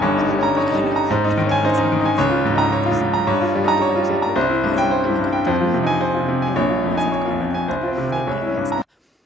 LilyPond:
<<
  \new Staff \with { instrumentName = "Grand piano" } { \time 4/4 \key c \phrygian \tempo 4 = 110 << { r8. bes''8 r4. aes''8 r8. | r8. bes''8 r4. bes''8 r8. | r8. g''8 r4. aes''8 r8. | r8. aes''8 r4. aes''16 r8. bes''16 | } \\ { des''16 ees'16 g8 des''16 ees'16 g16 bes''16 c''16 ees'16 ees8 c''16 ees'16 ees16 aes''16 | des''16 f'16 aes,8 des''16 f'16 aes,16 bes''16 des''16 f'16 g8 des''16 f'16 g16 bes''16 | c''16 e'16 g,8 c''16 e'16 g,16 g''16 c''16 f'16 c8 c''16 f'16 c16 aes''16 | des''16 f'16 f,8 des''16 f'16 f,16 aes''16 c''16 f'16 c8 des''16 e'16 g,8 | } >> }
  \new Staff \with { instrumentName = "Grand piano" } { \clef bass \time 4/4 \key c \phrygian \tuplet 3/2 { <g,, g,>8 ees'8 des'8 ees'8 g8 ees'8 aes,8 ees'8 des'8 ees'8 ees8 ees'8 } | \tuplet 3/2 { des,4 ees'8 r8 aes,4 g,4 ees'8 r8 g4 } | \tuplet 3/2 { c,4 des'8 r8 g,4 f,4 ees'8 r8 c4 } | \tuplet 3/2 { bes,,4 ees'8 r8 f,4 c,8 c'4 c,8 des'4 } | }
>>